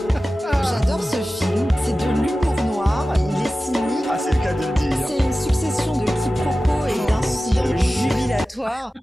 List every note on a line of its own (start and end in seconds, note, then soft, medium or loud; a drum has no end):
0.09 0.33 F#2 loud
0.09 0.52 A3 soft
0.09 0.52 E4 medium
0.09 0.53 G#4 medium
0.09 kick loud
0.09 cross-stick medium
0.09 shaker medium
0.24 cross-stick medium
0.24 closed hi-hat medium
0.24 shaker medium
0.39 shaker medium
0.52 0.83 F#2 medium
0.52 0.97 F#3 medium
0.52 0.97 A3 medium
0.52 0.96 E4 medium
0.52 0.95 G#4 medium
0.52 kick medium
0.52 cross-stick loud
0.52 closed hi-hat medium
0.52 shaker medium
0.67 shaker medium
0.82 1.12 F#3 medium
0.82 kick medium
0.82 closed hi-hat medium
0.82 shaker medium
0.96 1.40 A3 medium
0.96 1.41 E4 medium
0.96 1.40 G#4 medium
0.96 shaker medium
1.12 1.35 F#2 medium
1.12 cross-stick medium
1.12 closed hi-hat medium
1.12 shaker medium
1.28 shaker medium
1.40 1.64 F#2 medium
1.40 1.70 F#3 medium
1.40 1.70 A3 medium
1.40 1.70 E4 medium
1.40 1.71 G#4 medium
1.40 cross-stick medium
1.40 closed hi-hat medium
1.40 shaker medium
1.56 shaker medium
1.69 1.93 D2 loud
1.69 1.97 D3 medium
1.69 1.98 C#4 medium
1.69 1.98 F#4 medium
1.69 1.99 A4 medium
1.69 kick loud
1.69 closed hi-hat soft
1.69 shaker soft
1.85 shaker soft
1.98 2.23 D2 loud
1.98 2.42 D3 medium
1.98 2.43 C#4 medium
1.98 2.43 F#4 medium
1.98 2.41 A4 medium
1.98 closed hi-hat medium
1.98 shaker medium
2.15 shaker soft
2.28 closed hi-hat medium
2.28 shaker medium
2.42 2.66 D2 loud
2.42 2.85 C#4 medium
2.42 2.86 F#4 medium
2.42 2.86 A4 medium
2.42 kick loud
2.42 cross-stick medium
2.42 shaker medium
2.57 cross-stick medium
2.57 closed hi-hat medium
2.57 shaker medium
2.72 shaker medium
2.85 3.16 D2 medium
2.85 3.30 D3 medium
2.85 3.30 C#4 medium
2.85 3.29 F#4 medium
2.85 3.27 A4 medium
2.85 kick medium
2.85 closed hi-hat medium
2.85 shaker medium
3.00 shaker medium
3.15 3.45 D3 loud
3.15 kick medium
3.15 closed hi-hat medium
3.15 shaker medium
3.29 3.73 C#4 medium
3.29 3.74 F#4 medium
3.29 3.73 A4 medium
3.29 shaker medium
3.45 3.92 D2 medium
3.45 cross-stick medium
3.45 closed hi-hat medium
3.45 shaker medium
3.60 shaker medium
3.73 4.01 D3 medium
3.73 4.02 C#4 medium
3.73 4.03 F#4 medium
3.73 4.03 A4 medium
3.73 cross-stick loud
3.73 closed hi-hat medium
3.73 shaker medium
3.89 shaker medium
4.02 4.32 D3 medium
4.02 4.31 C#4 medium
4.02 4.31 F#4 medium
4.02 4.32 A4 medium
4.02 closed hi-hat soft
4.02 shaker soft
4.19 shaker soft
4.31 4.56 G1 loud
4.31 4.75 G3 medium
4.31 4.76 B3 medium
4.31 4.75 F#4 medium
4.31 4.74 A4 medium
4.31 kick loud
4.31 closed hi-hat medium
4.31 shaker medium
4.48 shaker soft
4.62 closed hi-hat medium
4.62 shaker medium
4.75 4.99 G1 medium
4.75 5.18 B3 medium
4.75 5.19 F#4 medium
4.75 5.19 A4 medium
4.75 kick medium
4.75 cross-stick loud
4.75 shaker medium
4.91 cross-stick medium
4.91 closed hi-hat medium
4.91 shaker medium
5.06 shaker medium
5.18 5.43 G1 loud
5.18 5.63 G3 medium
5.18 5.63 B3 medium
5.18 5.62 F#4 medium
5.18 5.62 A4 medium
5.18 kick medium
5.18 cross-stick loud
5.18 closed hi-hat medium
5.18 shaker medium
5.34 shaker medium
5.49 5.73 G2 loud
5.49 kick medium
5.49 closed hi-hat medium
5.49 shaker medium
5.63 6.06 B3 soft
5.63 6.07 F#4 medium
5.63 6.07 A4 medium
5.63 shaker medium
5.78 6.01 A1 loud
5.78 cross-stick medium
5.78 closed hi-hat medium
5.78 shaker medium
5.94 shaker medium
6.06 6.38 A1 loud
6.06 6.34 G3 medium
6.06 6.35 B3 medium
6.06 6.36 F#4 medium
6.06 6.36 A4 medium
6.06 cross-stick medium
6.06 closed hi-hat medium
6.06 shaker medium
6.21 shaker medium
6.35 6.59 F#1 medium
6.35 6.64 G3 medium
6.35 6.64 B3 medium
6.35 6.65 F#4 medium
6.35 6.65 A4 medium
6.35 closed hi-hat medium
6.35 shaker soft
6.51 shaker medium
6.65 6.88 G1 loud
6.65 7.09 G3 medium
6.65 7.09 B3 medium
6.65 7.08 F#4 medium
6.65 7.07 A4 medium
6.65 kick loud
6.65 closed hi-hat medium
6.65 shaker medium
6.80 shaker soft
6.94 closed hi-hat medium
6.94 shaker medium
7.08 7.32 G1 medium
7.08 7.51 B3 soft
7.08 7.52 F#4 medium
7.08 7.52 A4 medium
7.08 kick loud
7.08 cross-stick medium
7.08 shaker medium
7.23 cross-stick medium
7.23 closed hi-hat medium
7.23 shaker medium
7.38 shaker medium
7.51 7.75 G1 loud
7.51 7.96 G3 medium
7.51 7.96 B3 medium
7.51 7.96 F#4 medium
7.51 7.94 A4 medium
7.51 kick loud
7.51 closed hi-hat medium
7.51 shaker medium
7.66 shaker medium
7.80 kick medium
7.80 closed hi-hat medium
7.80 shaker medium
7.96 8.08 G2 medium
7.96 8.38 B3 soft
7.96 8.39 F#4 soft
7.96 8.40 A4 medium
7.96 shaker medium
8.10 8.22 G1 medium
8.10 cross-stick medium
8.10 closed hi-hat medium
8.10 shaker medium
8.25 8.37 A1 medium
8.25 shaker medium
8.39 8.45 F#1 loud
8.39 8.45 G3 medium
8.39 8.45 B3 medium
8.39 8.45 F#4 medium
8.39 8.45 A4 medium
8.39 cross-stick medium
8.39 closed hi-hat medium
8.39 shaker medium